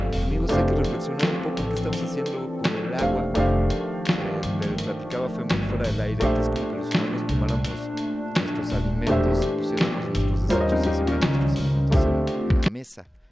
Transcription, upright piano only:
0, 0, Header, 1, 2, 480
1, 0, Start_track
1, 0, Key_signature, -1, "major"
1, 0, Tempo, 714286
1, 333, Time_signature, 4, 2, 24, 8
1, 8524, End_track
2, 0, Start_track
2, 0, Title_t, "Upright piano"
2, 0, Program_c, 0, 0
2, 0, Control_c, 0, 64, 127
2, 0, Note_on_c, 0, 55, 48
2, 0, Note_on_c, 0, 57, 45
2, 0, Note_on_c, 0, 64, 53
2, 0, Note_on_c, 0, 65, 66
2, 0, Note_on_c, 0, 76, 88
2, 0, Note_on_c, 0, 77, 87
2, 74, Note_off_c, 0, 65, 0
2, 326, Note_off_c, 0, 57, 0
2, 326, Note_on_c, 0, 57, 69
2, 335, Note_on_c, 0, 62, 65
2, 342, Control_c, 0, 64, 0
2, 343, Note_off_c, 0, 64, 0
2, 344, Note_on_c, 0, 67, 59
2, 347, Note_off_c, 0, 55, 0
2, 348, Note_off_c, 0, 76, 0
2, 349, Note_off_c, 0, 77, 0
2, 352, Note_on_c, 0, 72, 69
2, 361, Note_on_c, 0, 77, 67
2, 454, Control_c, 0, 64, 127
2, 1982, Note_off_c, 0, 57, 0
2, 1987, Note_off_c, 0, 62, 0
2, 1992, Note_off_c, 0, 67, 0
2, 1996, Note_off_c, 0, 72, 0
2, 2000, Note_off_c, 0, 77, 0
2, 2008, Note_on_c, 0, 57, 57
2, 2012, Note_on_c, 0, 62, 48
2, 2017, Note_on_c, 0, 67, 43
2, 2021, Note_on_c, 0, 72, 47
2, 2026, Note_on_c, 0, 77, 68
2, 2235, Note_off_c, 0, 57, 0
2, 2244, Note_off_c, 0, 62, 0
2, 2245, Note_on_c, 0, 57, 65
2, 2252, Note_off_c, 0, 67, 0
2, 2254, Note_on_c, 0, 62, 67
2, 2257, Note_off_c, 0, 72, 0
2, 2259, Note_off_c, 0, 77, 0
2, 2260, Control_c, 0, 64, 0
2, 2262, Note_on_c, 0, 67, 65
2, 2270, Note_on_c, 0, 72, 60
2, 2279, Note_on_c, 0, 77, 71
2, 2379, Control_c, 0, 64, 127
2, 4142, Note_off_c, 0, 57, 0
2, 4146, Note_off_c, 0, 62, 0
2, 4151, Note_off_c, 0, 67, 0
2, 4155, Note_off_c, 0, 72, 0
2, 4159, Note_off_c, 0, 77, 0
2, 4167, Note_on_c, 0, 57, 72
2, 4174, Note_on_c, 0, 62, 59
2, 4181, Control_c, 0, 64, 0
2, 4183, Note_on_c, 0, 67, 57
2, 4192, Note_on_c, 0, 72, 65
2, 4200, Note_on_c, 0, 76, 72
2, 4300, Control_c, 0, 64, 127
2, 6063, Note_off_c, 0, 57, 0
2, 6067, Note_off_c, 0, 62, 0
2, 6071, Note_off_c, 0, 67, 0
2, 6076, Note_off_c, 0, 72, 0
2, 6080, Note_off_c, 0, 76, 0
2, 6091, Note_on_c, 0, 57, 64
2, 6100, Note_on_c, 0, 62, 59
2, 6101, Control_c, 0, 64, 0
2, 6108, Note_on_c, 0, 67, 60
2, 6117, Note_on_c, 0, 72, 64
2, 6125, Note_on_c, 0, 76, 77
2, 6198, Control_c, 0, 64, 127
2, 7033, Note_off_c, 0, 57, 0
2, 7037, Note_off_c, 0, 62, 0
2, 7042, Note_off_c, 0, 67, 0
2, 7046, Note_off_c, 0, 72, 0
2, 7047, Note_on_c, 0, 55, 66
2, 7050, Note_off_c, 0, 76, 0
2, 7056, Note_on_c, 0, 72, 68
2, 7062, Control_c, 0, 64, 0
2, 7064, Note_on_c, 0, 65, 60
2, 7072, Note_on_c, 0, 70, 66
2, 7081, Note_on_c, 0, 73, 63
2, 7120, Note_off_c, 0, 73, 0
2, 7124, Note_on_c, 0, 75, 79
2, 7175, Control_c, 0, 64, 127
2, 7991, Note_off_c, 0, 55, 0
2, 7995, Note_off_c, 0, 72, 0
2, 7999, Note_off_c, 0, 65, 0
2, 8003, Note_on_c, 0, 57, 68
2, 8004, Note_off_c, 0, 70, 0
2, 8011, Note_on_c, 0, 62, 60
2, 8021, Note_on_c, 0, 67, 67
2, 8022, Control_c, 0, 64, 0
2, 8029, Note_on_c, 0, 72, 60
2, 8030, Note_off_c, 0, 75, 0
2, 8037, Note_on_c, 0, 76, 70
2, 8138, Control_c, 0, 64, 127
2, 8524, Note_off_c, 0, 57, 0
2, 8524, Note_off_c, 0, 62, 0
2, 8524, Note_off_c, 0, 67, 0
2, 8524, Note_off_c, 0, 72, 0
2, 8524, Note_off_c, 0, 76, 0
2, 8524, End_track
0, 0, End_of_file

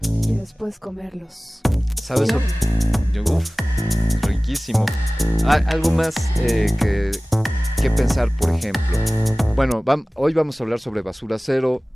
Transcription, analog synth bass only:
0, 0, Header, 1, 2, 480
1, 0, Start_track
1, 0, Tempo, 645161
1, 1228, Time_signature, 4, 2, 24, 8
1, 7232, End_track
2, 0, Start_track
2, 0, Title_t, "Analog synth bass"
2, 0, Program_c, 0, 38
2, 0, Note_on_c, 0, 33, 83
2, 267, Note_off_c, 0, 33, 0
2, 1227, Note_on_c, 0, 33, 97
2, 1320, Note_off_c, 0, 33, 0
2, 1610, Note_on_c, 0, 45, 93
2, 1673, Note_off_c, 0, 45, 0
2, 1946, Note_on_c, 0, 33, 92
2, 2249, Note_off_c, 0, 33, 0
2, 2424, Note_on_c, 0, 40, 95
2, 2519, Note_off_c, 0, 40, 0
2, 2808, Note_on_c, 0, 33, 88
2, 3092, Note_off_c, 0, 33, 0
2, 3149, Note_on_c, 0, 33, 93
2, 3241, Note_off_c, 0, 33, 0
2, 3528, Note_on_c, 0, 45, 102
2, 3593, Note_off_c, 0, 45, 0
2, 3866, Note_on_c, 0, 33, 90
2, 4169, Note_off_c, 0, 33, 0
2, 4345, Note_on_c, 0, 40, 95
2, 4439, Note_off_c, 0, 40, 0
2, 4728, Note_on_c, 0, 33, 86
2, 5012, Note_off_c, 0, 33, 0
2, 5068, Note_on_c, 0, 33, 100
2, 5160, Note_off_c, 0, 33, 0
2, 5448, Note_on_c, 0, 45, 101
2, 5512, Note_off_c, 0, 45, 0
2, 5787, Note_on_c, 0, 33, 89
2, 6090, Note_off_c, 0, 33, 0
2, 6266, Note_on_c, 0, 40, 89
2, 6359, Note_off_c, 0, 40, 0
2, 6649, Note_on_c, 0, 33, 91
2, 6933, Note_off_c, 0, 33, 0
2, 6988, Note_on_c, 0, 33, 102
2, 7080, Note_off_c, 0, 33, 0
2, 7232, End_track
0, 0, End_of_file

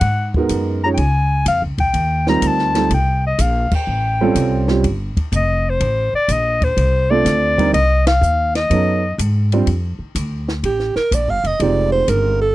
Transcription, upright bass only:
0, 0, Header, 1, 3, 480
1, 0, Start_track
1, 0, Key_signature, -2, "major"
1, 0, Tempo, 482703
1, 20, Time_signature, 4, 2, 24, 8
1, 12472, End_track
2, 0, Start_track
2, 0, Title_t, "Upright bass"
2, 0, Program_c, 0, 32
2, 10, Note_on_c, 0, 44, 76
2, 480, Note_off_c, 0, 44, 0
2, 491, Note_on_c, 0, 42, 80
2, 960, Note_off_c, 0, 42, 0
2, 966, Note_on_c, 0, 37, 74
2, 1437, Note_off_c, 0, 37, 0
2, 1450, Note_on_c, 0, 41, 86
2, 1611, Note_on_c, 0, 37, 56
2, 1626, Note_off_c, 0, 41, 0
2, 1762, Note_off_c, 0, 37, 0
2, 1768, Note_on_c, 0, 35, 65
2, 1919, Note_off_c, 0, 35, 0
2, 1925, Note_on_c, 0, 39, 84
2, 2396, Note_off_c, 0, 39, 0
2, 2405, Note_on_c, 0, 38, 85
2, 2876, Note_off_c, 0, 38, 0
2, 2884, Note_on_c, 0, 36, 80
2, 3356, Note_off_c, 0, 36, 0
2, 3366, Note_on_c, 0, 34, 90
2, 3675, Note_off_c, 0, 34, 0
2, 3849, Note_on_c, 0, 33, 83
2, 4318, Note_off_c, 0, 33, 0
2, 4325, Note_on_c, 0, 36, 82
2, 4796, Note_off_c, 0, 36, 0
2, 4809, Note_on_c, 0, 31, 80
2, 5117, Note_off_c, 0, 31, 0
2, 5290, Note_on_c, 0, 29, 91
2, 5759, Note_off_c, 0, 29, 0
2, 5771, Note_on_c, 0, 33, 91
2, 6078, Note_off_c, 0, 33, 0
2, 6248, Note_on_c, 0, 34, 89
2, 6718, Note_off_c, 0, 34, 0
2, 6729, Note_on_c, 0, 36, 81
2, 7198, Note_off_c, 0, 36, 0
2, 7209, Note_on_c, 0, 38, 88
2, 7678, Note_off_c, 0, 38, 0
2, 7691, Note_on_c, 0, 36, 83
2, 8159, Note_off_c, 0, 36, 0
2, 8168, Note_on_c, 0, 39, 89
2, 8638, Note_off_c, 0, 39, 0
2, 8652, Note_on_c, 0, 42, 76
2, 9120, Note_off_c, 0, 42, 0
2, 9132, Note_on_c, 0, 44, 89
2, 9600, Note_off_c, 0, 44, 0
2, 9614, Note_on_c, 0, 41, 81
2, 9920, Note_off_c, 0, 41, 0
2, 10092, Note_on_c, 0, 38, 87
2, 10561, Note_off_c, 0, 38, 0
2, 10574, Note_on_c, 0, 33, 71
2, 10880, Note_off_c, 0, 33, 0
2, 11052, Note_on_c, 0, 34, 88
2, 11211, Note_off_c, 0, 34, 0
2, 11211, Note_on_c, 0, 31, 55
2, 11367, Note_off_c, 0, 31, 0
2, 11373, Note_on_c, 0, 29, 67
2, 11524, Note_off_c, 0, 29, 0
2, 11531, Note_on_c, 0, 29, 85
2, 12000, Note_off_c, 0, 29, 0
2, 12012, Note_on_c, 0, 31, 88
2, 12472, Note_off_c, 0, 31, 0
2, 12472, End_track
3, 0, Start_track
3, 0, Title_t, "Muted upright bass strokes"
3, 3696, Note_on_c, 9, 29, 40
3, 3796, Note_off_c, 9, 29, 0
3, 5139, Note_on_c, 9, 29, 41
3, 5239, Note_off_c, 9, 29, 0
3, 6098, Note_on_c, 9, 29, 43
3, 6197, Note_off_c, 9, 29, 0
3, 9930, Note_on_c, 9, 29, 39
3, 10030, Note_off_c, 9, 29, 0
3, 10901, Note_on_c, 9, 29, 39
3, 11000, Note_off_c, 9, 29, 0
3, 12472, End_track
0, 0, End_of_file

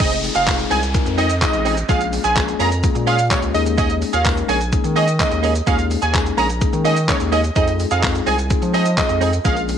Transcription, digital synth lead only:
0, 0, Header, 1, 2, 480
1, 0, Start_track
1, 0, Key_signature, -4, "minor"
1, 0, Tempo, 472441
1, 2, Time_signature, 4, 2, 24, 8
1, 9927, End_track
2, 0, Start_track
2, 0, Title_t, "Digital synth lead"
2, 0, Program_c, 0, 84
2, 1, Note_on_c, 0, 75, 113
2, 169, Note_off_c, 0, 75, 0
2, 361, Note_on_c, 0, 77, 75
2, 530, Note_off_c, 0, 77, 0
2, 721, Note_on_c, 0, 80, 87
2, 805, Note_off_c, 0, 80, 0
2, 1201, Note_on_c, 0, 75, 83
2, 1369, Note_off_c, 0, 75, 0
2, 1442, Note_on_c, 0, 75, 93
2, 1780, Note_off_c, 0, 75, 0
2, 1922, Note_on_c, 0, 77, 107
2, 2090, Note_off_c, 0, 77, 0
2, 2282, Note_on_c, 0, 80, 77
2, 2450, Note_off_c, 0, 80, 0
2, 2642, Note_on_c, 0, 82, 92
2, 2726, Note_off_c, 0, 82, 0
2, 3121, Note_on_c, 0, 77, 89
2, 3290, Note_off_c, 0, 77, 0
2, 3363, Note_on_c, 0, 73, 83
2, 3446, Note_off_c, 0, 73, 0
2, 3601, Note_on_c, 0, 75, 84
2, 3686, Note_off_c, 0, 75, 0
2, 3841, Note_on_c, 0, 75, 114
2, 4010, Note_off_c, 0, 75, 0
2, 4201, Note_on_c, 0, 77, 79
2, 4370, Note_off_c, 0, 77, 0
2, 4561, Note_on_c, 0, 80, 89
2, 4645, Note_off_c, 0, 80, 0
2, 5042, Note_on_c, 0, 75, 85
2, 5210, Note_off_c, 0, 75, 0
2, 5282, Note_on_c, 0, 75, 98
2, 5620, Note_off_c, 0, 75, 0
2, 5761, Note_on_c, 0, 77, 106
2, 5930, Note_off_c, 0, 77, 0
2, 6122, Note_on_c, 0, 80, 78
2, 6290, Note_off_c, 0, 80, 0
2, 6480, Note_on_c, 0, 82, 89
2, 6565, Note_off_c, 0, 82, 0
2, 6961, Note_on_c, 0, 75, 95
2, 7129, Note_off_c, 0, 75, 0
2, 7202, Note_on_c, 0, 73, 86
2, 7286, Note_off_c, 0, 73, 0
2, 7442, Note_on_c, 0, 75, 80
2, 7526, Note_off_c, 0, 75, 0
2, 7682, Note_on_c, 0, 75, 113
2, 7850, Note_off_c, 0, 75, 0
2, 8042, Note_on_c, 0, 77, 75
2, 8210, Note_off_c, 0, 77, 0
2, 8402, Note_on_c, 0, 80, 85
2, 8486, Note_off_c, 0, 80, 0
2, 8882, Note_on_c, 0, 75, 86
2, 9050, Note_off_c, 0, 75, 0
2, 9122, Note_on_c, 0, 75, 89
2, 9460, Note_off_c, 0, 75, 0
2, 9602, Note_on_c, 0, 77, 106
2, 9770, Note_off_c, 0, 77, 0
2, 9927, End_track
0, 0, End_of_file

